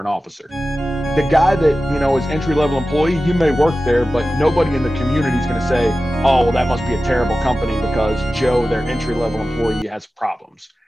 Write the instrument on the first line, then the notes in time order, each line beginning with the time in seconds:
pipe organ
0.51 C#1 C#2 G#5
0.78 F4
1.04 C#4 G#5
1.30 C#5
1.56 F4
1.82 F5
2.08 F#1 F#2 A#5
2.35 F#4
2.61 C#4 A#5
2.88 C#5
3.14 F#4
3.40 F#5
3.66 F#1 F#2 G#5
3.92 D#4
4.18 C4 G#5
4.45 C5
4.70 D#4
4.96 D#5
5.21 F1 F2 G#5
5.47 F4
5.73 C#4 G#5
5.99 C#5
6.12 D#4
6.26 F4
6.52 F5
6.77 C#1 C#2 A#5
7.03 F4
7.29 C#4 A#5
7.56 C#5
7.69 D#4
7.81 F4
8.08 F5
8.33 D#1 D#2 C6
8.59 F#4
8.85 C4 C6
9.11 C5
9.37 F#4
9.63 F#5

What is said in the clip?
an officer. The guy that you know is entry level employee you may work there but nobody in the community is going to say oh well that must be a terrible company because joe their entry level employee has problems